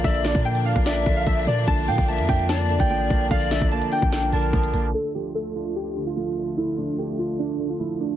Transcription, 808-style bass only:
X:1
M:4/4
L:1/16
Q:1/4=147
K:Dm
V:1 name="808-style bass" clef=bass
B,,,3 B,,4 B,,,3 B,,,2 B,,,2 B,,2 | B,,,2 B,, B,,,2 F,, F,,4- F,, A,,,3 B,,,2 | B,,,3 B,,,2 z2 B,,,3 B,,,2 B,,,2 B,,,2 | z16 |
z16 |]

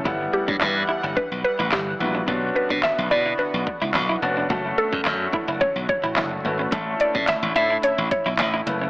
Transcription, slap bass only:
X:1
M:4/4
L:1/16
Q:1/4=108
K:Edor
V:1 name="Slap bass" clef=bass
G,,,2 z G,, G,,2 z G,,, z B,,, z A,,, G,,,2 ^A,,,2 | B,,,2 z B,, z B,,, B,,2 z B,,, z C,, B,,,2 =F,,,2 | F,,,2 z F,, F,,2 z F,,, z B,,, z A,,, F,,,2 ^G,,,2 | A,,,2 z A,, z A,,, A,,2 z A,,, z B,,, A,,,2 F,,,2 |]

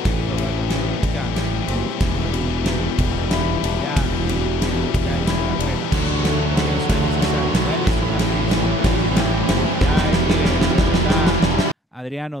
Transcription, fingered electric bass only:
X:1
M:6/8
L:1/16
Q:3/8=61
K:Em
V:1 name="Fingered electric bass" clef=bass
A,,,6 A,,,4 F,,, z | E,,,6 E,,,4 E,,, z | E,,,6 E,,,4 E,,, z | D,,6 D,,4 B,,, z |
A,,,6 A,,,4 F,,, z | E,,,6 E,,,4 E,,, z |]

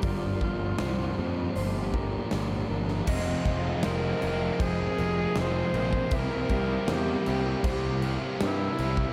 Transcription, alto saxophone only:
X:1
M:4/4
L:1/8
Q:1/4=79
K:Fdor
V:1 name="Alto saxophone"
F F2 z G3 z | z2 B2 A2 c2 | B2 G2 G z =E2 |]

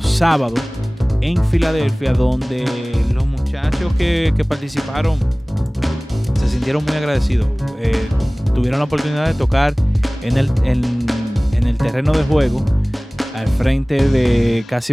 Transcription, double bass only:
X:1
M:4/4
L:1/16
Q:"Swing 16ths" 1/4=114
K:C#m
V:1 name="Double bass" clef=bass
A,,,2 z A,,, A,,, A,,, z B,,, A,,, z A,, z2 A,, z B,,, | C,, z C, C, z2 C,,2 z C,, z B,,, C,,2 C,, z | G,,,2 z G,,, G,,, G,,, z B,,, z G,,, B,,, B,,, D,, z A,,, B,,, | C,,2 z C,, z2 C,,2 C, C, z C,, z C,, F,,, G,,, |
A,,,2 z F,,, z2 F,,,2 z2 G,,,2 z2 A,,, B,,, | C,,2 z C,, z2 C,,2 C, C, z C,, z C,, E,,, F,,, | G,,,2 z F,,, z2 F,,,2 z2 G,,,2 G,,,2 z2 |]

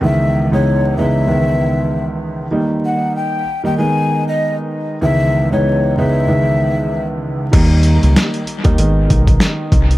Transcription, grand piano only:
X:1
M:4/4
L:1/16
Q:"Swing 16ths" 1/4=96
K:C#dor
V:1 name="Grand piano" clef=bass
[C,,D,E,G,B,]3 [C,,E,G,B,D]3 [C,,E,G,B,D]2 [C,,D,E,G,B,]6- [C,,D,E,G,B,] z | [D,=G,A,D]6 z [D,G,A,D] [D,^G,B,D]6- [D,G,B,D] z | [C,,D,E,G,B,]3 [C,,E,G,B,D]3 [C,,E,G,B,D]2 [C,,D,E,G,B,]6- [C,,D,E,G,B,] z | [D,=G,A,D]6 z [D,G,A,D] [D,^G,B,D]6- [D,G,B,D] z |]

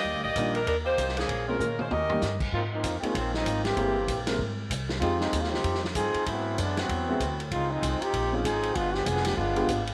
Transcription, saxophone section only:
X:1
M:4/4
L:1/8
Q:"Swing" 1/4=193
K:Eb
V:1 name="Saxophone section"
[B,Gde] [B,Gde]2 [G,DEB] [G,DEB] [B,EGc]2 [F,B,_DA]- | [F,B,_DA] [A,DFB] [A,DFB] [A,DFc] [DGBe]3 z | [K:Ab] z8 | z8 |
z8 | z8 | z8 | z8 |]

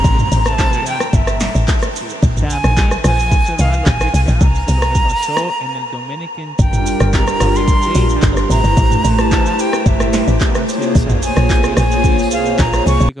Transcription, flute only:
X:1
M:4/4
L:1/16
Q:1/4=110
K:Bb
V:1 name="Flute"
b3 a3 g2 =e4 z4 | z2 _a4 a4 f2 a2 a2 | b12- b2 z2 | g4 b3 c'4- c' z2 b2- |
b3 a3 g2 =e4 z4 | z2 _a4 a4 f2 b2 _d'2 |]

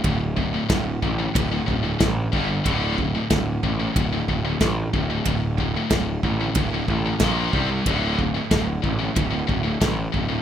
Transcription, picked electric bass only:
X:1
M:4/4
L:1/8
Q:1/4=92
K:Gdor
V:1 name="Picked electric bass" clef=bass
D,,,2 D,,, A,,, D,,, D,,, A,,, G,,, | D,,,2 D,,, A,,, D,,, D,,, A,,, D,,, | D,,,2 D,,, A,,, D,,, A,,, B,,, C,, | D,,,2 D,,, A,,, D,,, D,,, A,,, D,,, |]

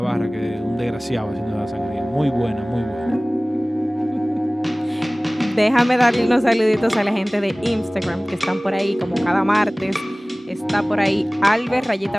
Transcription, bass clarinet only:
X:1
M:4/4
L:1/16
Q:"Swing 16ths" 1/4=79
K:D#m
V:1 name="Bass clarinet" clef=bass
D,,16 | G,,12- G,,3 z | D,,2 z E,,3 F,, F,,4- F,, z4 | G,,3 G,, z2 G,, G,,4- G,, E,, E,, z A,, |]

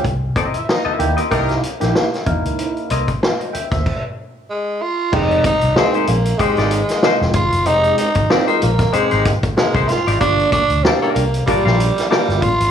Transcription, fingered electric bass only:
X:1
M:4/4
L:1/16
Q:"Swing 16ths" 1/4=95
K:Fdor
V:1 name="Fingered electric bass" clef=bass
C,,2 z4 ^D,, z C,,2 z B,,, z2 =E,, _D,, | z2 C,, z4 ^D,, z8 | F,,,2 z C,, z2 B,,,2 z A,,,2 z2 F,,, G,,, _G,,, | F,,,2 z A,,, z2 B,,,2 z A,,,2 z2 C,, z A,,, |
G,,,2 z D,, z2 C,,2 z B,,,2 z2 G,,, =A,,, _A,,, |]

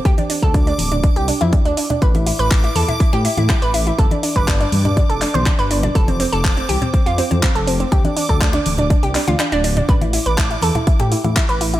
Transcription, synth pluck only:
X:1
M:4/4
L:1/16
Q:1/4=122
K:Am
V:1 name="Synth pluck"
G D D A D D z D D G D E D D D D | B E E B E E A E E G E E E B E E | A D D B D D z D D A D c D B D D | A C C A C C G C C F C C C A C C |
G D D A D D z D D G D F D D D D | B E E B E E A E E G E E E B E E |]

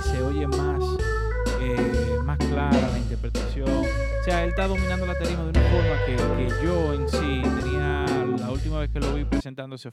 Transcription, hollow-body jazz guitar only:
X:1
M:4/4
L:1/8
Q:"Swing" 1/4=127
K:D
V:1 name="Hollow-body jazz guitar"
z6 z [D,A,=CF] | z2 [D,A,=CF] z4 [G,^CE] | z6 z [=F,B,D] | z2 [=F,B,D] z4 [D,A,=C^F] |
z2 [D,A,=CF] z4 [G,^CE] |]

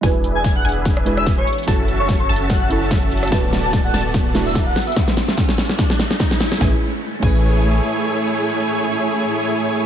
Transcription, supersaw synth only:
X:1
M:4/4
L:1/8
Q:"Swing 16ths" 1/4=146
K:A
V:1 name="Supersaw synth"
[DGBeg]3 [DGBeg]4 z | [CFAea]3 [CFAea]4- [CFAea] | [B,FAda]3 [B,FAda]4 z | z8 |
[A,EGcg] z2 [A,EGcg]4- [A,EGcg]- | [A,EGcg]8 |]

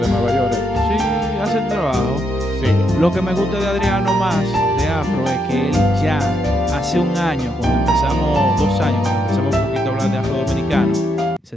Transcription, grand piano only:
X:1
M:4/4
L:1/16
Q:1/4=126
K:Gm
V:1 name="Grand piano"
f2 f4 a2 g4 f2 e2- | e6 z8 z3/2 a/2 | g2 b4 a6 g4 | f4 f2 d8 z2 |
g2 b4 a6 g4 | =e2 g8 z4 f2 |]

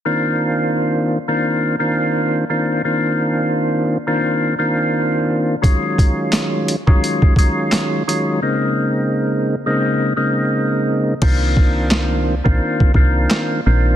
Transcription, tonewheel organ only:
X:1
M:4/4
L:1/16
Q:"Swing 16ths" 1/4=86
K:Bbdor
V:1 name="Tonewheel organ"
[E,B,C=DF]6 z [E,B,CDF]3 [E,B,CDF]4 [E,B,CDF]2 | [E,B,C=DF]6 z [E,B,CDF]3 [E,B,CDF]6 | [E,_G,A,DF]6 z [E,G,A,DF]3 [E,G,A,DF]4 [E,G,A,DF]2 | [D,A,B,CE]6 z [D,A,B,CE]3 [D,A,B,CE]6 |
[E,B,C=DF]6 z [E,B,CDF]3 [E,B,CDF]4 [E,B,CDF]2 |]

